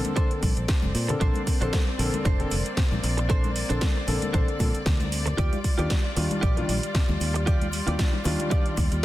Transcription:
Already playing: D3 A#3 C4 A4 D5
0.05 closed hi-hat, high conga, cabasa
0.16 D3 A#3 C4 D4 A4 C5, kick, closed hi-hat, cabasa
0.31 closed hi-hat
0.42 A#1, muted clean electric guitar stroke, kick, open hi-hat, high conga, cabasa
0.57 A#1, closed hi-hat, cabasa
0.68 kick, snare, closed hi-hat, cabasa
0.82 F1, high conga, cabasa
0.95 A#2, open hi-hat, cabasa
1.08 D3 A#3 C4 A4, muted clean electric guitar stroke, closed hi-hat, low conga, cabasa
1.20 A#1 A#3 D4 A4 C5, kick, closed hi-hat, cabasa
1.34 closed hi-hat, high conga, cabasa
1.47 kick, open hi-hat, cabasa
1.61 A#1 D3 A#3 C4 D4 A4 C5, closed hi-hat, cabasa
1.73 kick, snare, closed hi-hat, high conga, cabasa
1.87 muted clean electric guitar stroke
1.99 A#1 D3 A#3 C4 A4, muted clean electric guitar stroke, open hi-hat, cabasa
2.13 closed hi-hat, high conga, cabasa
2.25 F1 D4 A4 C5, kick, closed hi-hat, cabasa
2.39 D3 A#3 C4 A4, closed hi-hat, low conga
2.51 F1, muted clean electric guitar stroke, open hi-hat, high conga, cabasa
2.66 closed hi-hat, cabasa
2.77 kick, snare, closed hi-hat, low conga, cabasa
2.92 A#1, high conga, cabasa
3.03 A#1, open hi-hat, high bongo, cabasa
3.17 muted clean electric guitar stroke, closed hi-hat, high bongo, cabasa
3.29 D4 A4 C5, kick, closed hi-hat, cabasa
3.44 closed hi-hat, high conga, cabasa
3.56 open hi-hat, cabasa
3.69 A#1 D3 A#3 C4 D4 A4 C5, closed hi-hat, cabasa
3.81 kick, snare, closed hi-hat, high conga, cabasa
3.95 muted clean electric guitar stroke, high bongo
4.07 A#1 D3 A#3 C4 A4, muted clean electric guitar stroke, open hi-hat, high bongo, cabasa
4.22 closed hi-hat, high conga, cabasa
4.33 A#1 D3 A#3 C4 D4 A4 C5, kick, closed hi-hat, cabasa
4.48 closed hi-hat
4.59 A#2 D3 A#3 C4 A4, muted clean electric guitar stroke, kick, open hi-hat, high conga, cabasa
4.74 muted fingered electric bass stroke, closed hi-hat, cabasa
4.86 D2, kick, snare, closed hi-hat, cabasa
5.00 closed hi-hat, high conga, cabasa
5.12 open hi-hat, cabasa
5.26 muted clean electric guitar stroke, closed hi-hat, low conga, cabasa
5.37 D#2 G3 F4 G4 D5, kick, closed hi-hat, cabasa
5.53 closed hi-hat, high conga, cabasa
5.64 kick, open hi-hat, cabasa
5.78 D#2 D#3 G3 D4 F4 G4 D5, closed hi-hat, cabasa
5.90 kick, snare, closed hi-hat, high conga, cabasa
6.04 muted clean electric guitar stroke
6.15 D#2 D#3 G3 D4 F4, muted clean electric guitar stroke, open hi-hat, cabasa
6.31 closed hi-hat, high conga, cabasa
6.41 A#1 F4 G4 D5, kick, closed hi-hat, cabasa
6.57 D#3 G3 D4 F4, closed hi-hat, low conga
6.67 A#1, muted clean electric guitar stroke, open hi-hat, high conga, cabasa
6.83 closed hi-hat, cabasa
6.94 kick, snare, closed hi-hat, low conga, cabasa
7.08 D#2, high conga, cabasa
7.20 D#2, open hi-hat, high bongo, cabasa
7.34 muted clean electric guitar stroke, closed hi-hat, high bongo, cabasa
7.46 F4 G4 D5, kick, closed hi-hat, cabasa
7.61 closed hi-hat, high conga, cabasa
7.72 open hi-hat, cabasa
7.87 D#2 D#3 G3 D4 F4 G4 D5, closed hi-hat, cabasa
7.99 kick, snare, closed hi-hat, high conga, cabasa
8.13 muted clean electric guitar stroke, high bongo
8.24 D#2 D#3 G3 D4 F4, muted clean electric guitar stroke, open hi-hat, high bongo, cabasa
8.39 closed hi-hat, high conga, cabasa
8.50 D#3 G3 F4 G4 D5, kick, closed hi-hat, cabasa
8.66 closed hi-hat
8.76 D#2, muted clean electric guitar stroke, kick, open hi-hat, high conga, cabasa
8.92 D#2, closed hi-hat, cabasa

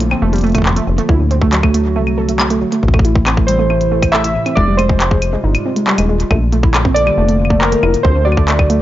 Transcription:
Already playing: A#1 D3 F3 A#3 F4
0.00 A2, closed hi-hat
0.11 C4, claves
0.22 F1 A3
0.33 G3, closed hi-hat
0.36 closed hi-hat
0.38 closed hi-hat
0.41 A3, closed hi-hat
0.44 closed hi-hat
0.47 closed hi-hat
0.49 closed hi-hat
0.52 A3, kick, closed hi-hat
0.55 kick, closed hi-hat, claves
0.62 kick
0.65 kick, clap
0.69 kick
0.73 A3, kick, closed hi-hat
0.87 F1
0.98 A3, closed hi-hat
1.09 D2 F#3 A3 E4 F#4, kick
1.20 A2
1.31 C4, closed hi-hat
1.42 A3, kick
1.53 F#3, clap, closed hi-hat
1.63 A3, kick, claves
1.74 A3, closed hi-hat
1.96 C2 A3
2.07 claves
2.18 A4
2.29 A3, closed hi-hat
2.39 A3, clap, claves
2.50 A3, closed hi-hat
2.61 F#3
2.72 A3, closed hi-hat
2.83 A1 C3 E3 E4, kick
2.88 kick
2.94 A3, kick, claves
2.99 kick
3.05 E4, closed hi-hat
3.15 A2, kick
3.26 C4, clap, closed hi-hat, claves
3.37 A3, kick
3.47 G3 C5, closed hi-hat
3.59 A3
3.70 A3, claves
3.81 closed hi-hat
3.92 A3
4.02 kick, closed hi-hat, claves
4.12 A3 E5, clap
4.24 E4, closed hi-hat
4.35 A2
4.46 C4, closed hi-hat, claves
4.55 F1 G3 G#3 F4 D5, kick
4.68 G3
4.77 G#3 C5, closed hi-hat, claves
4.89 G#3, kick
5.00 clap, closed hi-hat
5.11 G#3, kick
5.22 closed hi-hat, claves
5.33 G#3
5.44 G1 D#4
5.55 G#2, closed hi-hat, claves
5.66 C4
5.76 G#3, closed hi-hat
5.87 G3, clap
5.98 D#1 G#3, closed hi-hat, claves
6.09 G#3
6.20 closed hi-hat
6.31 A#1 D3 F3 A3 A#3, kick, claves
6.53 A3, closed hi-hat
6.63 E4, kick
6.74 A2, clap, closed hi-hat, claves
6.85 C4, kick
6.94 A3 D5, closed hi-hat
7.07 G3, claves
7.18 F1 A3
7.29 A3, closed hi-hat
7.45 claves
7.50 A3, kick
7.60 A#4, clap
7.72 A3, closed hi-hat
7.83 F1 E4, claves
7.94 A2, closed hi-hat
8.03 D2 D3 F#3 A3 C4 F#4 C5, kick
8.16 A3
8.25 F#3 D5
8.32 claves
8.37 A3, kick
8.48 A3, clap, closed hi-hat
8.59 kick, claves
8.70 A3, closed hi-hat

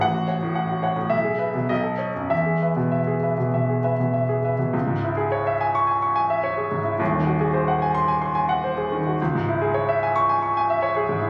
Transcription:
0.01 A1 F#5
0.14 F#4
0.28 C#5 F#5
0.43 A2
0.55 F#5
0.69 F#4
0.83 C#5 F#5
0.96 A2
1.10 B1 E5
1.24 G#4
1.39 B4 E5
1.54 B2
1.69 B1 D#5
1.83 A4
1.98 C#5 D#5
2.15 F#2
2.29 E2 E5
2.46 G#4
2.62 B4 E5
2.76 B2
2.91 E5
3.07 G#4
3.23 B4 E5
3.38 B2
3.54 B2 E5
3.69 G#4
3.83 B4 E5
4.00 B2
4.13 E5
4.29 G#4
4.44 B4 E5
4.59 B2
4.73 C#2
4.87 G#2
5.04 E4
5.17 G#4
5.32 C#5
5.47 E5
5.61 G#5
5.75 C#6
5.87 G#5
6.02 C#6
6.16 G#5
6.30 E5
6.44 C#5
6.57 G#4
6.71 G#2
6.84 E4
6.99 D#1 D#2
7.13 D#3
7.27 F#4
7.41 G#4
7.54 C5
7.68 F#5
7.82 G#5
7.95 C6
8.08 G#5
8.22 C6
8.35 G#5
8.49 F#5
8.64 C5
8.78 G#4
8.92 D#3
9.07 F#4
9.22 C#2
9.35 G#2
9.49 E4
9.62 G#4
9.74 C#5
9.89 E5
10.03 G#5
10.16 C#6
10.29 G#5
10.43 C#6
10.57 G#5
10.70 E5
10.82 C#5
10.96 G#4
11.09 G#2
11.21 E4

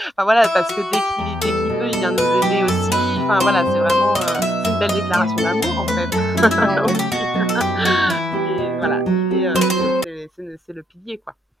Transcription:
0.44 E4
0.69 F#4
0.93 G4
1.18 E2
1.42 G3 B3 E4 A4
1.70 B2
1.93 G3 B3 E4 A4
2.18 B2 B4
2.42 F#3 B3 D#4 G4
2.67 F#2 A4
2.91 F#3 B3 D#4 B4
3.16 C3
3.40 G3 C4 E4 C5
3.66 G2
3.90 G3 C4 E4 C5
4.15 B2 D#5
4.21 E5
4.28 D#5
4.35 F#3 B3 D#4 F#5
4.42 E5
4.64 F#2 E5
4.87 F#3 B3 D#4 D#5
5.13 A2 B4
5.37 A3 C#4 E4 A4
5.62 E2 C5
5.86 A3 C#4 E4 B4
6.12 F#2 A4
6.35 F#3 A3 C#4 E4
6.43 D#4
6.51 E4
6.60 C#3
6.85 F#3 A3 C#4 F#4
6.95 A4
6.99 G4
7.11 B2 F#4
7.34 F#3 B3 D#4
7.49 A4
7.60 F#2 G4
7.84 F#3 B3 D#4 F#4
8.08 E3 E4
8.32 B3 E4 G4
8.58 B2
8.82 B3 E4 G4
9.06 F#3
9.31 C4 F#4 A4
9.54 F#3 C5
9.61 B4
9.70 C5
9.79 C4 F#4 A4

